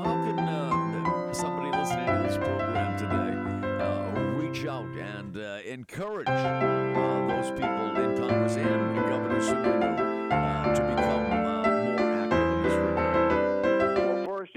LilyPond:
<<
  \new Staff \with { instrumentName = "Grand piano" } { \time 6/8 \key c \major \tempo 4. = 59 << { a''8 g''8 c'''8 b''8 a''8 g''16 f''16 | e''16 d''16 c''16 e''16 f''8 e''8. c''16 d''8 | c''4. r4. | <c'' g''>16 <a' f''>16 <g' e''>8 <c'' a''>8 <c'' g''>8 <a' f''>8 <g' e''>8 |
<f' d''>8 <e' c''>8 <d' b'>8 <e' c''>16 <g' e''>16 <f' d''>16 <a' f''>16 <g' e''>8 | <a' f''>8 <f' d''>8 <b' g''>8 <a' f''>8 <g' e''>8 <f' d''>8 | <e' c''>8 <d' b'>8 <c' a'>16 <e' c''>16 <d' b'>8 <e' c''>16 <g' e''>16 <f' d''>8 | } \\ { <c' g'>4. <c' d'>4. | <c' e'>4. <b f'>4. | r2. | r2. |
r2. | r2. | r2. | } >> }
  \new Staff \with { instrumentName = "Grand piano" } { \time 6/8 \key c \major e8 e8 e8 f8 f8 f8 | g,8 g,8 g,8 g,8 g,8 g,8 | <c c' e'>4. r4. | c8 <g c' e'>8 <g c' e'>8 <g c' e'>8 <g c' e'>8 <g c' e'>8 |
a,8 <a c'>8 <a c' e'>8 <a c'>8 <a c' e'>8 <a c' e'>8 | d,8 <a d'>8 <a d'>8 <a d'>8 <a d'>8 <a d'>8 | e,8 <g c'>8 g8 <g c'>8 <g c'>8 <g c'>8 | }
>>